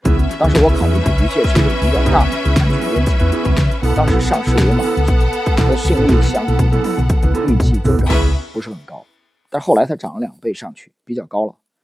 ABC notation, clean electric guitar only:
X:1
M:4/4
L:1/16
Q:1/4=119
K:C#m
V:1 name="Clean electric guitar"
[B,EG] z2 [B,EG] z [B,EG] [B,EG] z4 z [B,EG] z2 [B,EG] | [B,EG]2 z [B,EG] z [B,EG] [B,EG] z2 [B,EB] [B,EG] z3 [B,EA] z | [B,EA] z2 [B,EA] z [B,EA] [B,EA] z4 z [B,EA] z2 [B,EA] | [B,EA] z2 [B,EA] z [B,EA] [B,EA] z2 [B,EB] [B,EA] z3 [B,EA] z |
[B,EG] z12 z3 |]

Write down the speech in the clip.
当时我考虑，它的确是一个比较大的安全边际。当时上市我买的时候，它的市盈率相比预计增长不是很高，但后来它涨了两倍上去，比较高了，